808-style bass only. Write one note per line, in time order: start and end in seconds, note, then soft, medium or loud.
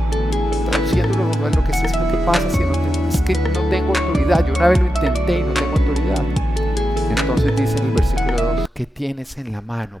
0.00 0.89 A1 loud
0.93 1.51 A2 loud
1.53 2.50 E1 loud
2.54 3.12 E2 loud
3.14 4.11 D2 loud
4.15 4.34 D2 loud
4.35 4.74 D2 loud
4.75 5.72 B1 loud
5.76 6.18 B1 loud
6.16 6.28 A1 loud
6.26 6.36 B1 medium
6.37 7.33 A1 loud
7.37 7.95 A2 loud
7.98 8.65 E1 loud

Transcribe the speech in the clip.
Traduciéndolo lo que está diciendo, ¿qué pasa si no es que no tengo autoridad? Yo una vez lo intenté y no tengo autoridad. Entonces dice en el versículo 2, ¿qué tienes en la mano?